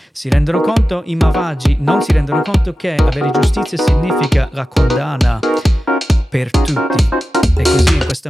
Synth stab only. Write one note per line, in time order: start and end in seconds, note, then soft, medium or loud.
0.54 0.69 B3 medium
0.54 0.69 D#4 medium
0.54 0.69 F#4 medium
0.54 0.69 G#4 medium
0.54 0.69 A#4 loud
1.21 1.31 B3 medium
1.21 1.31 D#4 medium
1.21 1.31 F#4 medium
1.21 1.31 G#4 medium
1.21 1.31 A#4 loud
1.34 1.41 B3 medium
1.34 1.41 D#4 medium
1.34 1.41 F#4 medium
1.34 1.41 G#4 medium
1.34 1.41 B4 loud
1.88 2.03 B3 loud
1.88 2.03 D#4 medium
1.88 2.03 F#4 medium
1.88 2.03 G#4 medium
1.88 2.03 A#4 loud
2.32 2.42 B3 medium
2.32 2.42 D#4 medium
2.32 2.42 F#4 medium
2.32 2.42 G#4 medium
2.32 2.42 A#4 loud
2.99 3.09 B3 medium
2.99 3.09 D#4 medium
2.99 3.09 F#4 medium
2.99 3.09 G#4 medium
2.99 3.09 A#4 loud
3.21 3.31 B3 medium
3.21 3.31 D#4 medium
3.21 3.31 F#4 medium
3.21 3.31 G#4 medium
3.21 3.31 A#4 medium
3.34 3.46 B3 medium
3.34 3.46 D#4 medium
3.34 3.46 F#4 medium
3.34 3.46 G#4 medium
3.34 3.46 A#4 loud
3.57 3.63 B3 medium
3.57 3.63 D#4 medium
3.57 3.63 F#4 medium
3.57 3.63 G#4 medium
3.57 3.63 A#4 medium
3.79 4.08 B3 medium
3.79 4.08 D#4 medium
3.79 4.08 F#4 medium
3.79 4.08 G#4 medium
3.79 4.08 B4 medium
4.10 4.25 B3 medium
4.10 4.25 D#4 medium
4.10 4.25 F#4 medium
4.10 4.25 G#4 medium
4.10 4.25 A#4 loud
4.76 4.87 B3 medium
4.76 4.87 D#4 medium
4.76 4.87 F#4 medium
4.76 4.87 G#4 medium
4.76 4.87 A#4 loud
4.90 4.96 B3 medium
4.90 4.96 D#4 medium
4.90 4.96 F#4 medium
4.90 4.96 G#4 medium
4.90 4.96 B4 loud
5.43 5.58 B3 medium
5.43 5.58 D#4 medium
5.43 5.58 F#4 medium
5.43 5.58 G#4 medium
5.43 5.58 A#4 loud
5.87 5.98 C#4 medium
5.87 5.98 D#4 medium
5.87 5.98 F4 medium
5.87 5.98 F#4 medium
5.87 5.98 A#4 loud
6.54 6.64 C#4 medium
6.54 6.64 D#4 medium
6.54 6.64 F4 medium
6.54 6.64 F#4 medium
6.54 6.64 G#4 loud
6.76 6.86 C#4 medium
6.76 6.86 D#4 medium
6.76 6.86 F4 medium
6.76 6.86 F#4 medium
6.76 6.86 A#4 medium
6.90 6.96 C#4 medium
6.90 6.96 D#4 medium
6.90 6.96 F4 medium
6.90 6.96 F#4 medium
6.90 6.96 C5 medium
7.12 7.19 C#4 medium
7.12 7.19 D#4 medium
7.12 7.19 F4 medium
7.12 7.19 F#4 medium
7.12 7.19 C5 loud
7.34 7.41 C#4 medium
7.34 7.41 D#4 medium
7.34 7.41 F4 medium
7.34 7.41 F#4 medium
7.34 7.41 A#4 loud
7.65 7.81 C#4 medium
7.65 7.80 D#4 medium
7.65 7.80 F4 medium
7.65 7.80 F#4 medium
7.65 7.81 A#4 loud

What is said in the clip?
Si rendono conto, i malvagi non si rendono conto che avere giustizia significa la condanna per tutti. E così in questa